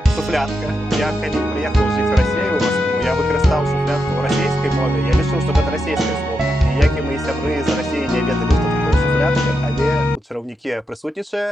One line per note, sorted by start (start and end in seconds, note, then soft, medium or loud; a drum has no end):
0.00 0.17 D#3 medium
0.00 0.48 B3 medium
0.00 0.26 D#4 medium
0.00 0.90 G#4 medium
0.05 0.65 G#1 loud
0.05 1.74 G#2 medium
0.05 0.89 G#3 medium
0.05 3.40 B3 medium
0.05 6.78 F#5 medium
0.05 3.40 G#5 medium
0.05 3.40 D#6 medium
0.05 kick loud
0.05 crash loud
0.26 0.68 D#4 medium
0.48 1.32 B3 medium
0.48 1.32 D#4 soft
0.48 hi-hat pedal medium
0.48 open hi-hat medium
0.69 1.28 G#1 medium
0.69 1.10 D#4 medium
0.90 1.73 G#3 medium
0.90 2.60 G#4 medium
0.90 snare loud
0.90 hi-hat pedal medium
0.90 open hi-hat medium
1.12 1.53 D#4 medium
1.32 2.13 D#2 medium
1.32 2.16 B3 medium
1.32 2.98 D#4 medium
1.32 1.50 F#4 medium
1.32 hi-hat pedal medium
1.32 open hi-hat medium
1.54 1.95 D#4 medium
1.75 3.52 G#2 medium
1.75 3.40 G#3 medium
1.75 2.14 G#4 loud
1.75 kick medium
1.75 hi-hat pedal medium
1.75 open hi-hat medium
1.96 2.38 D#4 medium
2.17 2.97 F#2 medium
2.17 3.01 B3 medium
2.17 2.57 B4 medium
2.17 kick loud
2.17 hi-hat pedal medium
2.17 open hi-hat medium
2.39 2.80 D#4 medium
2.60 3.69 G#4 medium
2.60 3.04 B4 loud
2.60 snare loud
2.60 hi-hat pedal medium
2.60 open hi-hat medium
2.81 3.22 D#4 soft
3.02 3.41 E1 medium
3.02 3.52 B3 medium
3.02 3.47 A#4 loud
3.02 hi-hat pedal medium
3.02 open hi-hat medium
3.23 3.53 D#4 medium
3.44 4.03 F#1 loud
3.44 5.12 F#3 medium
3.44 5.14 F#3 medium
3.44 5.14 G#4 medium
3.44 6.79 G#5 medium
3.44 10.15 A#5 medium
3.44 6.79 C#6 medium
3.44 kick loud
3.44 hi-hat pedal medium
3.44 open hi-hat loud
3.66 4.08 F#4 medium
3.87 4.70 C#4 soft
3.87 4.70 C#4 medium
3.87 hi-hat pedal medium
3.87 open hi-hat medium
4.07 4.67 F#1 medium
4.07 4.50 F#4 medium
4.29 5.93 F#4 medium
4.29 5.96 G#4 medium
4.29 snare loud
4.29 hi-hat pedal medium
4.29 open hi-hat loud
4.50 4.92 F#4 medium
4.71 5.51 C#2 medium
4.71 6.36 C#4 medium
4.71 5.55 C#4 medium
4.71 hi-hat pedal medium
4.71 open hi-hat medium
4.93 5.34 F#4 soft
5.13 6.78 F#3 medium
5.13 6.82 F#3 medium
5.13 kick medium
5.13 hi-hat pedal medium
5.13 open hi-hat loud
5.35 5.77 F#4 medium
5.55 6.36 D#2 medium
5.55 6.39 C#4 medium
5.55 5.94 G#5 medium
5.55 kick medium
5.55 hi-hat pedal medium
5.55 open hi-hat medium
5.77 6.18 F#4 medium
5.97 6.90 G#4 medium
5.97 6.36 F#5 medium
5.97 snare loud
5.97 hi-hat pedal medium
5.97 open hi-hat medium
6.19 6.61 F#4 medium
6.39 6.79 C#2 medium
6.39 6.90 C#4 medium
6.39 6.79 E5 medium
6.39 hi-hat pedal medium
6.39 open hi-hat medium
6.61 7.03 F#4 medium
6.61 kick medium
6.81 7.41 D#2 loud
6.81 8.49 D#3 medium
6.81 8.51 D#3 medium
6.81 10.15 D#5 medium
6.81 10.15 F#5 medium
6.81 10.15 D#6 medium
6.81 kick loud
6.81 hi-hat pedal medium
6.81 open hi-hat medium
7.03 7.45 F#4 medium
7.23 8.89 A#3 soft
7.23 8.08 D#4 medium
7.23 hi-hat pedal medium
7.23 open hi-hat medium
7.45 8.04 D#2 loud
7.45 7.87 F#4 medium
7.66 9.31 D#4 medium
7.66 snare loud
7.66 hi-hat pedal medium
7.66 open hi-hat medium
7.87 8.30 F#4 medium
8.08 8.89 A#1 medium
8.08 9.73 A#2 medium
8.08 8.93 D#4 medium
8.08 8.53 F#4 medium
8.08 hi-hat pedal medium
8.08 open hi-hat medium
8.30 8.72 F#4 medium
8.30 snare soft
8.50 10.15 D#3 medium
8.50 8.94 G#4 loud
8.50 kick loud
8.50 hi-hat pedal medium
8.50 open hi-hat medium
8.72 9.14 F#4 medium
8.92 9.73 C#2 loud
8.92 9.78 D#4 medium
8.92 9.35 B4 loud
8.92 kick medium
8.92 hi-hat pedal medium
8.92 open hi-hat medium
9.14 9.57 F#4 medium
9.35 9.52 B4 loud
9.35 snare loud
9.35 hi-hat pedal medium
9.35 open hi-hat medium
9.57 9.98 F#4 medium
9.77 10.15 C#2 medium
9.77 10.15 D#4 medium
9.77 10.15 A#4 loud
9.77 hi-hat pedal medium
9.77 open hi-hat medium
9.99 10.15 F#4 medium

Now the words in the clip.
Шуфлятка. Я калі прыехаў жыць у рассею у Маскву я выкарыстаў стаў шуфлятка ў расійскай мове я лічыў што гэта расійскае слово. І які мои сябры з рассіі не ведалі што такое шуфлятка але у чараўніке прысутнічае.